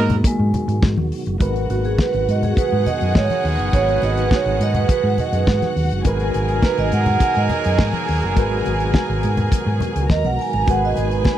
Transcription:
Already playing: G#2 B2 D#3 F#3 G#3 A#3 B3 D#4 F#4 G#4 A#4 D#5
0.10 closed hi-hat, low conga
0.24 G#3, kick, closed hi-hat, muted conga
0.39 G#2
0.54 closed hi-hat, muted conga, low conga
0.68 G#2, closed hi-hat
0.82 G#2, kick, snare, high conga
0.97 D#2, high conga
1.12 open hi-hat
1.26 F#1, closed hi-hat
1.39 G#1 B2 D#3 F#3 G#3 F#4 A#4 B4 F#5, kick, closed hi-hat, muted conga
1.56 closed hi-hat
1.70 G#1 F#4, closed hi-hat
1.85 G#4, closed hi-hat
1.98 B4, kick, snare, high conga
2.14 G#1, closed hi-hat
2.29 G#2 D#5, closed hi-hat
2.43 G#4, closed hi-hat, low conga
2.57 D#3 B3 G#4 B4, kick, closed hi-hat, muted conga
2.72 G#2
2.86 D#5, closed hi-hat, muted conga, low conga
3.01 F#2, closed hi-hat
3.15 G#2 C#5, kick, snare, high conga
3.30 snare, closed hi-hat, high conga
3.44 D#2, open hi-hat
3.59 F#1, closed hi-hat
3.72 G#1 G#3 F#4 G#4 B4 C#5, kick, closed hi-hat, muted conga
3.88 closed hi-hat
4.02 G#1 D#5, closed hi-hat, muted conga
4.17 B4, closed hi-hat
4.31 C#5, kick, snare, high conga
4.46 G#1
4.60 G#2 D#5, closed hi-hat
4.74 B4, closed hi-hat, low conga
4.89 B4, kick, closed hi-hat, muted conga
5.04 G#2
5.18 D#5, closed hi-hat, muted conga, low conga
5.33 F#2 B4, closed hi-hat
5.47 G#2, kick, snare, high conga
5.62 snare, closed hi-hat, high conga
5.76 D#2, open hi-hat
5.91 F#1, closed hi-hat
6.04 G#1 F#3 G#3 D#4 F#4 G#4 A#4 B4 G#5, kick, closed hi-hat, muted conga
6.20 closed hi-hat
6.34 G#1, closed hi-hat
6.48 closed hi-hat
6.62 B4, kick, snare, high conga
6.77 G#1 D#5, closed hi-hat
6.92 G#2 F#5, closed hi-hat
7.06 closed hi-hat, low conga
7.20 F#5, muted fingered electric bass stroke, kick, closed hi-hat, muted conga
7.35 G#2 D#5, closed hi-hat
7.50 D#5, closed hi-hat, muted conga, low conga
7.64 F#2, closed hi-hat
7.78 G#2, kick, snare, high conga
7.93 closed hi-hat, high conga
8.08 D#2, open hi-hat
8.22 F#1, closed hi-hat
8.36 G#1 G#3 F#4 A#4 B4, kick, closed hi-hat, muted conga
8.65 G#1, closed hi-hat, muted conga
8.80 closed hi-hat
8.94 kick, snare, high conga
9.09 G#1
9.23 G#2, closed hi-hat
9.37 closed hi-hat, low conga
9.52 kick, closed hi-hat, muted conga
9.66 G#2
9.80 closed hi-hat, muted conga, low conga
9.96 C#2, closed hi-hat
10.10 D#2 A#4 D#5 A#5, kick, snare, high conga
10.24 B1 F#5, closed hi-hat, high conga
10.39 G#5, open hi-hat
10.53 G#1, closed hi-hat
10.67 G#1 F#3 G#3 D#4 F#4 G#4 A#4 B4 F#5 G#5, kick, closed hi-hat, muted conga
10.85 D#5
10.96 G#1 B4, closed hi-hat, muted conga
11.11 closed hi-hat
11.25 kick, snare, high conga

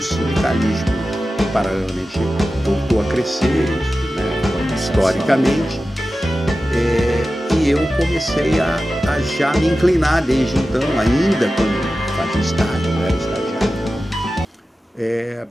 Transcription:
Already playing: A4
0.10 E2 C#4 E4 G4 A4 B4 C#5, ride
0.28 G4
0.36 kick, snare, ride
0.49 E2 C4
0.60 A3 C#4 E4 G4 A4 C#5, ride
0.86 A1 C#4 E4 G4 A4 B4, kick, ride
1.13 ride
1.38 A1, snare, ride
1.64 ride
1.77 G1
1.88 ride
2.14 E2 C#4 E4 G4 A4 B4, ride
2.39 kick, snare, ride
2.53 C#2
2.64 C#4 E4 G4 A4 C#5, ride
2.89 D2 C4 E4 F#4 A4 C5 D5, kick, ride
3.16 ride
3.41 D2 C4, snare, ride
3.56 E4
3.67 A4, ride
3.81 C2 A4
3.92 ride
4.17 A1 C4 E4 F#4 A4 C5 D5, ride
4.32 A4
4.43 kick, snare, ride
4.56 A1 C4
4.68 A3 C4 E4 F#4 A4 C5 D5, ride
4.93 A1 B3 C#4 E4 G4 A4 C#5, kick, ride
5.20 ride
5.45 A1, snare, ride
5.71 ride
5.85 G1
5.96 A4, ride
6.12 C#5
6.20 E2 B3 C#4 E4 G4 A4 B4 C#5, ride
6.48 A4, kick, snare, ride
6.61 C#2
6.72 B3 C#4 E4 G4 A4 C#5, ride
6.98 D2 A3 C4 E4 F#4 C5 D5, kick, ride
7.24 ride
7.50 D2, snare, ride
7.75 E5, ride
7.90 C2 D5
8.01 C5, ride
8.16 E5
8.27 A1 A3 C4 E4 F#4 C5 D5, ride
8.41 C5
8.52 E5, kick, snare, ride
8.65 A1 D5
8.78 A3 C4 E4 F#4 A4 C5 D5, ride
8.91 E5
9.03 D2 A3 C4 E4 F#4 C5 D5, kick, ride
9.18 C5
9.29 C5, ride
9.54 D2, snare, ride
9.79 ride
9.93 C2
10.05 ride
10.29 A1 A3 C4 E4 F#4 A4 C5 D5, ride
10.56 kick, snare, ride
10.68 A1
10.80 A3 C4 E4 F#4 C5 D5 E5, ride
11.05 A1 E3 A3 B3 C#4 E4 G4 A4 C5 C#5 E5, kick, ride
11.19 muted clean electric guitar stroke
11.31 C5 E5, ride
11.45 muted clean electric guitar stroke
11.57 A1 G4 C5, snare, ride
11.70 muted clean electric guitar stroke
11.82 E3 A3 C#4 G4 C5, ride
11.95 G1, muted clean electric guitar stroke
12.07 G4 C5, muted clean electric guitar stroke, ride
12.21 E3 A3 C#4 G4
12.33 E2 B3 C#4 E4 G4 A4 C#5, muted clean electric guitar stroke, ride
12.46 muted clean electric guitar stroke
12.58 E3 A3 C#4 G4, kick, snare, ride
12.72 E2
12.83 B3 C#4 E4 G4 A4 C#5, muted clean electric guitar stroke, ride
12.96 A3 C#4 G4
13.09 A1 B3 C#4 E4 G4 A4 C#5, kick, ride
13.21 muted clean electric guitar stroke
13.35 ride
13.47 muted clean electric guitar stroke
13.60 A1, snare, ride
13.73 muted clean electric guitar stroke
13.85 E3 A3 C#4 G4, ride
13.99 G1, muted clean electric guitar stroke
14.10 B5, muted clean electric guitar stroke, ride
14.24 E3 A3 C#4 G4 A5
14.35 E2 B3 C#4 E4 G4 A4 C#5, ride
14.40 F#5

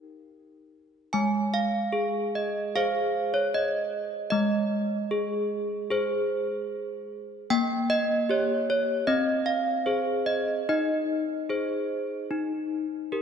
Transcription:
Already playing: D#4 G4 A#4 G5
1.13 G#3 G#5
1.54 F5
1.93 G#4
2.35 D#5
2.75 G#4 C5 F5
3.34 C#5
3.54 D#5
4.30 G#3 D#5
5.11 G#4
5.91 G#4 C5
7.50 A#3 G5
7.90 D#5
8.29 G4 C#5
8.70 C#5
9.07 C4 D#5
9.46 F5
9.86 G#4 C5
10.26 D#5
10.69 D#4 D#5
11.49 G#4 C5
12.31 D#4
13.12 G4 A#4

